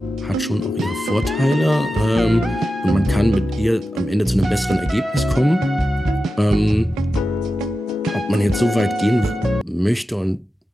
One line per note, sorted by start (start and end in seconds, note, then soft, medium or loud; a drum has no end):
0.00 0.36 G#1 medium
0.00 0.44 A#3 medium
0.00 0.45 D#4 medium
0.00 0.45 F4 medium
0.00 0.45 F#4 medium
0.00 0.46 C5 medium
0.18 closed hi-hat soft
0.34 0.54 C4 medium
0.34 closed hi-hat medium
0.61 1.18 A#3 medium
0.61 1.18 D#4 medium
0.61 1.18 F4 medium
0.61 1.18 F#4 medium
0.61 1.19 G#4 medium
0.61 closed hi-hat soft
0.79 1.22 C6 loud
0.79 snare medium
0.79 closed hi-hat medium
1.06 1.20 B3 medium
1.06 closed hi-hat soft
1.22 2.07 A#3 medium
1.22 2.07 D#4 medium
1.22 2.07 F4 medium
1.22 2.07 F#4 medium
1.22 2.08 G#4 medium
1.22 muted hollow-body jazz guitar stroke soft
1.22 kick medium
1.22 closed hi-hat medium
1.27 2.18 A#5 loud
1.52 1.65 B3 medium
1.52 closed hi-hat soft
1.72 closed hi-hat medium
1.96 2.10 A3 medium
1.96 kick medium
1.96 snare soft
1.96 closed hi-hat soft
2.15 2.52 A#1 medium
2.15 3.06 A#3 medium
2.15 3.06 D#4 medium
2.15 3.06 F4 medium
2.15 3.07 F#4 medium
2.15 3.07 C5 medium
2.15 2.46 F5 medium
2.15 muted hollow-body jazz guitar stroke soft
2.15 closed hi-hat soft
2.43 2.56 B3 medium
2.43 3.06 G#5 medium
2.43 closed hi-hat soft
2.62 snare loud
2.62 closed hi-hat medium
2.88 3.03 D#2 medium
2.88 3.01 C4 medium
2.88 closed hi-hat soft
3.05 3.64 C#2 loud
3.05 4.72 G#3 medium
3.05 4.72 C#4 medium
3.05 4.72 D#4 medium
3.05 4.72 F#4 medium
3.05 4.72 B4 medium
3.05 muted hollow-body jazz guitar stroke soft
3.05 kick medium
3.05 closed hi-hat medium
3.33 3.46 B3 medium
3.33 closed hi-hat soft
3.52 closed hi-hat medium
3.82 closed hi-hat soft
3.97 4.17 C#4 medium
3.97 muted fingered electric bass stroke soft
3.97 closed hi-hat medium
4.25 4.75 B1 medium
4.25 closed hi-hat soft
4.43 4.85 F#5 loud
4.43 snare medium
4.43 closed hi-hat medium
4.70 4.83 B3 medium
4.70 closed hi-hat soft
4.86 5.36 E5 loud
4.86 muted fingered electric bass stroke soft
4.86 muted hollow-body jazz guitar stroke soft
4.86 kick medium
4.86 closed hi-hat medium
5.15 5.30 C#2 medium
5.15 6.72 G#3 medium
5.15 5.29 B3 medium
5.15 6.72 C#4 medium
5.15 6.72 D#4 medium
5.15 6.73 F#4 medium
5.15 6.73 C#5 medium
5.15 snare soft
5.15 closed hi-hat soft
5.31 6.70 F#5 loud
5.31 kick medium
5.35 closed hi-hat medium
5.62 5.76 C#3 medium
5.62 5.74 C#4 medium
5.62 closed hi-hat soft
5.78 6.01 C#2 medium
5.78 muted hollow-body jazz guitar stroke soft
5.78 kick medium
5.78 closed hi-hat soft
6.05 6.20 C#2 medium
6.05 6.20 E4 medium
6.05 kick medium
6.05 closed hi-hat soft
6.24 snare medium
6.24 closed hi-hat medium
6.51 6.66 A1 medium
6.51 6.65 F#4 medium
6.51 kick medium
6.51 closed hi-hat soft
6.68 6.92 E1 medium
6.68 muted hollow-body jazz guitar stroke soft
6.68 closed hi-hat medium
6.97 7.15 F1 medium
6.97 7.10 C#4 medium
6.97 closed hi-hat soft
7.13 7.73 F#1 medium
7.13 7.79 A3 medium
7.13 7.79 C#4 medium
7.13 7.79 E4 medium
7.13 7.79 G#4 medium
7.13 7.80 B4 loud
7.13 kick loud
7.13 closed hi-hat medium
7.13 shaker medium
7.42 closed hi-hat soft
7.42 shaker medium
7.60 7.81 C#4 medium
7.60 closed hi-hat soft
7.60 shaker soft
7.88 8.45 A3 medium
7.88 8.45 C#4 medium
7.88 8.45 E4 medium
7.88 8.46 G#4 medium
7.88 8.46 B4 medium
7.88 closed hi-hat soft
7.88 shaker soft
8.05 8.21 G#5 loud
8.05 finger snap medium
8.05 snare medium
8.05 closed hi-hat medium
8.05 shaker medium
8.33 8.47 B3 medium
8.33 closed hi-hat soft
8.33 shaker soft
8.50 9.34 A3 medium
8.50 9.34 C#4 medium
8.50 9.34 E4 medium
8.50 9.34 G#4 medium
8.50 8.60 C5 medium
8.50 9.39 F#5 loud
8.50 muted hollow-body jazz guitar stroke soft
8.50 kick medium
8.50 closed hi-hat medium
8.50 shaker soft
8.59 9.38 C#5 medium
8.78 8.92 B3 medium
8.78 closed hi-hat soft
8.78 shaker soft
8.95 closed hi-hat medium
8.95 shaker medium
9.23 9.37 A3 medium
9.23 kick medium
9.23 snare soft
9.23 closed hi-hat soft
9.23 shaker soft
9.42 9.61 B1 medium
9.42 9.61 A3 medium
9.42 9.61 C#4 medium
9.42 9.61 E4 medium
9.42 9.61 G#4 medium
9.42 9.51 C5 medium
9.42 9.61 C#5 medium
9.42 muted hollow-body jazz guitar stroke soft
9.42 closed hi-hat soft
9.42 shaker soft
9.51 9.61 C#5 medium